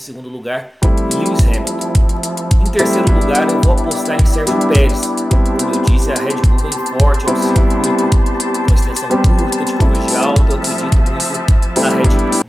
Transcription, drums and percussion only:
0.83 kick, closed hi-hat
0.97 closed hi-hat
1.11 closed hi-hat
1.26 closed hi-hat
1.39 kick, closed hi-hat
1.54 closed hi-hat
1.67 closed hi-hat
1.81 closed hi-hat
1.95 kick, closed hi-hat
2.09 closed hi-hat
2.23 closed hi-hat
2.37 closed hi-hat
2.51 kick, closed hi-hat
2.66 closed hi-hat
2.79 closed hi-hat
2.93 closed hi-hat
3.07 kick, closed hi-hat
3.21 closed hi-hat
3.35 closed hi-hat
3.49 closed hi-hat
3.63 kick, closed hi-hat
3.78 closed hi-hat
3.91 closed hi-hat
4.05 closed hi-hat
4.19 kick, closed hi-hat
4.33 closed hi-hat
4.47 closed hi-hat
4.61 closed hi-hat
4.75 kick, closed hi-hat
4.89 closed hi-hat
5.03 closed hi-hat
5.17 closed hi-hat
5.31 kick, closed hi-hat
5.46 closed hi-hat
5.59 closed hi-hat
5.73 closed hi-hat
5.87 kick, closed hi-hat
6.02 closed hi-hat
6.16 closed hi-hat
6.30 closed hi-hat
6.44 kick, closed hi-hat
6.58 closed hi-hat
6.72 closed hi-hat
6.86 closed hi-hat
7.00 kick, closed hi-hat
7.14 closed hi-hat
7.28 closed hi-hat
7.42 closed hi-hat
7.56 kick, closed hi-hat
7.70 closed hi-hat
7.84 closed hi-hat
7.99 closed hi-hat
8.12 kick, closed hi-hat
8.26 closed hi-hat
8.40 closed hi-hat
8.54 closed hi-hat
8.68 kick, closed hi-hat
8.82 closed hi-hat
8.96 closed hi-hat
9.11 closed hi-hat
9.24 kick, closed hi-hat
9.39 closed hi-hat
9.52 closed hi-hat
9.67 closed hi-hat
9.80 kick, closed hi-hat
9.95 closed hi-hat
10.08 open hi-hat
10.23 closed hi-hat
10.36 kick, closed hi-hat
10.50 closed hi-hat
10.64 open hi-hat
10.78 closed hi-hat
10.92 kick, closed hi-hat
11.06 closed hi-hat
11.20 open hi-hat
11.34 closed hi-hat
11.48 kick, closed hi-hat
11.62 closed hi-hat
11.76 open hi-hat
11.90 closed hi-hat
12.04 kick, closed hi-hat
12.19 closed hi-hat
12.32 open hi-hat

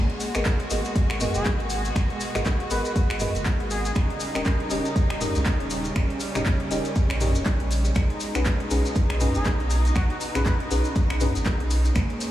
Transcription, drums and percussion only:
0.10 closed hi-hat
0.20 open hi-hat, maracas
0.34 finger snap, closed hi-hat, maracas
0.45 kick, clap, closed hi-hat, maracas
0.60 closed hi-hat
0.70 open hi-hat, maracas
0.85 closed hi-hat, maracas
0.96 kick, closed hi-hat, maracas
1.10 finger snap
1.21 mid tom, open hi-hat, maracas
1.34 closed hi-hat, maracas
1.46 kick, clap, closed hi-hat, maracas
1.60 closed hi-hat
1.70 open hi-hat, maracas
1.85 closed hi-hat, maracas
1.96 finger snap, kick, closed hi-hat, maracas
2.10 closed hi-hat
2.20 open hi-hat, maracas
2.35 finger snap, clap, closed hi-hat, mid tom, maracas
2.45 kick, clap, closed hi-hat, maracas
2.60 closed hi-hat
2.70 open hi-hat, maracas
2.85 closed hi-hat, maracas
2.96 kick, closed hi-hat, maracas
3.10 finger snap, closed hi-hat
3.20 mid tom, open hi-hat, maracas
3.35 closed hi-hat, maracas
3.46 kick, clap, closed hi-hat, maracas
3.60 closed hi-hat
3.71 open hi-hat, maracas
3.85 closed hi-hat, maracas
3.95 finger snap, kick, closed hi-hat, maracas
4.10 closed hi-hat
4.20 open hi-hat, maracas
4.35 finger snap, closed hi-hat, maracas
4.45 kick, clap, closed hi-hat, maracas
4.60 closed hi-hat
4.70 open hi-hat, maracas
4.85 closed hi-hat, maracas
4.96 kick, closed hi-hat, maracas
5.10 finger snap
5.21 mid tom, open hi-hat, maracas
5.35 closed hi-hat, maracas
5.46 kick, clap, closed hi-hat, maracas
5.60 closed hi-hat
5.70 open hi-hat, maracas
5.84 closed hi-hat, maracas
5.96 finger snap, kick, closed hi-hat, maracas
6.10 closed hi-hat
6.20 open hi-hat, maracas
6.35 finger snap, clap, closed hi-hat, mid tom, maracas
6.46 kick, clap, closed hi-hat, maracas
6.60 closed hi-hat
6.71 open hi-hat, maracas
6.85 closed hi-hat, maracas
6.96 kick, closed hi-hat, maracas
7.10 finger snap, closed hi-hat
7.21 mid tom, open hi-hat, maracas
7.35 closed hi-hat, maracas
7.46 kick, clap, closed hi-hat, maracas
7.60 closed hi-hat
7.71 open hi-hat, maracas
7.85 closed hi-hat, maracas
7.95 finger snap, kick, closed hi-hat, maracas
8.10 closed hi-hat
8.20 open hi-hat, maracas
8.35 finger snap, closed hi-hat, maracas
8.45 kick, clap, closed hi-hat, maracas
8.60 closed hi-hat
8.71 open hi-hat, maracas
8.85 closed hi-hat, maracas
8.95 kick, closed hi-hat, maracas
9.10 finger snap
9.20 mid tom, open hi-hat, maracas
9.34 closed hi-hat, maracas
9.45 kick, clap, closed hi-hat, maracas
9.60 closed hi-hat
9.70 open hi-hat, maracas
9.85 closed hi-hat, maracas
9.95 finger snap, kick, closed hi-hat, maracas
10.10 closed hi-hat
10.21 open hi-hat, maracas
10.35 finger snap, clap, closed hi-hat, mid tom, maracas
10.46 kick, clap, closed hi-hat, maracas
10.60 closed hi-hat
10.71 open hi-hat, maracas
10.84 closed hi-hat, maracas
10.96 kick, closed hi-hat, maracas
11.10 finger snap, closed hi-hat
11.20 mid tom, open hi-hat, maracas
11.35 closed hi-hat, maracas
11.46 kick, clap, closed hi-hat, maracas
11.60 closed hi-hat
11.71 open hi-hat, maracas
11.85 closed hi-hat, maracas
11.95 finger snap, kick, closed hi-hat, maracas
12.10 closed hi-hat
12.20 open hi-hat, maracas

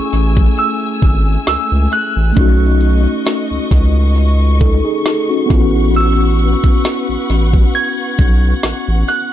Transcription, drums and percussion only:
0.13 closed hi-hat
0.37 kick
0.57 closed hi-hat
1.02 kick, closed hi-hat
1.47 snare
1.93 closed hi-hat
2.37 kick, closed hi-hat
2.81 closed hi-hat
3.26 snare, closed hi-hat
3.71 kick, closed hi-hat
4.16 closed hi-hat
4.61 kick, closed hi-hat
5.06 snare
5.50 kick, closed hi-hat
5.95 closed hi-hat
6.39 closed hi-hat
6.64 kick
6.84 snare, closed hi-hat
7.30 closed hi-hat
7.53 kick
7.74 closed hi-hat
8.19 kick, closed hi-hat
8.63 snare
9.09 closed hi-hat

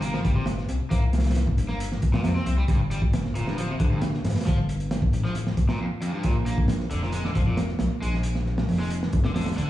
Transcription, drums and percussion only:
0.02 closed hi-hat
0.14 snare
0.25 kick, closed hi-hat
0.46 snare, closed hi-hat
0.58 snare
0.69 closed hi-hat
0.91 kick, closed hi-hat
1.13 snare, closed hi-hat
1.18 snare, closed hi-hat
1.24 snare, closed hi-hat
1.30 snare, closed hi-hat
1.35 snare, closed hi-hat
1.47 kick
1.58 closed hi-hat
1.69 snare
1.80 closed hi-hat
1.92 snare
2.02 kick, closed hi-hat
2.14 snare
2.24 snare, closed hi-hat
2.36 snare
2.46 closed hi-hat
2.68 kick, closed hi-hat
2.91 closed hi-hat
3.02 kick
3.13 snare, closed hi-hat
3.25 snare
3.35 closed hi-hat
3.47 snare
3.58 closed hi-hat
3.80 kick, closed hi-hat
4.01 snare, closed hi-hat
4.14 snare
4.25 snare, closed hi-hat
4.30 snare, closed hi-hat
4.36 snare, closed hi-hat
4.41 snare, closed hi-hat
4.47 kick, closed hi-hat
4.69 closed hi-hat
4.80 closed hi-hat
4.91 snare, closed hi-hat
5.02 kick
5.13 closed hi-hat
5.25 snare
5.35 closed hi-hat
5.47 snare
5.57 kick, closed hi-hat
5.69 snare
6.02 closed hi-hat
6.23 kick, closed hi-hat
6.46 closed hi-hat
6.58 kick
6.68 snare, closed hi-hat
6.80 snare
6.90 closed hi-hat
7.03 snare
7.12 closed hi-hat
7.25 snare
7.35 kick, closed hi-hat
7.57 snare, closed hi-hat
7.69 snare
7.79 snare, closed hi-hat
8.03 closed hi-hat
8.14 snare
8.23 closed hi-hat
8.35 snare
8.46 snare
8.58 snare
8.69 open hi-hat
8.79 snare
8.90 closed hi-hat
9.03 snare
9.13 kick, closed hi-hat
9.24 snare
9.36 snare, closed hi-hat
9.41 snare, closed hi-hat
9.46 snare, closed hi-hat
9.52 snare, closed hi-hat
9.58 closed hi-hat

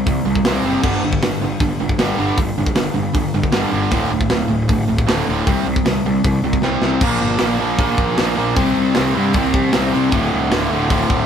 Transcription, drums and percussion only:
0.07 kick, open hi-hat
0.35 kick
0.45 snare, open hi-hat
0.83 kick, crash
1.13 kick
1.22 snare, open hi-hat
1.60 kick, open hi-hat
1.89 kick
1.99 snare, open hi-hat
2.38 kick, open hi-hat
2.66 kick
2.76 snare, open hi-hat
3.15 kick, open hi-hat
3.43 kick
3.52 snare, open hi-hat
3.91 kick, open hi-hat
4.21 kick
4.30 snare, open hi-hat
4.69 kick, open hi-hat
4.98 kick
5.09 snare, open hi-hat
5.47 kick, open hi-hat
5.76 kick
5.86 snare, open hi-hat
6.24 kick, open hi-hat
6.53 kick
6.62 snare
6.82 snare
7.01 kick, crash
7.39 snare, open hi-hat
7.78 kick, open hi-hat
7.98 kick
8.18 snare, open hi-hat
8.56 kick, open hi-hat
8.95 snare, open hi-hat
9.33 kick, open hi-hat
9.54 kick
9.73 snare, open hi-hat
10.12 kick, open hi-hat
10.52 snare, open hi-hat
10.90 kick, open hi-hat
11.10 kick

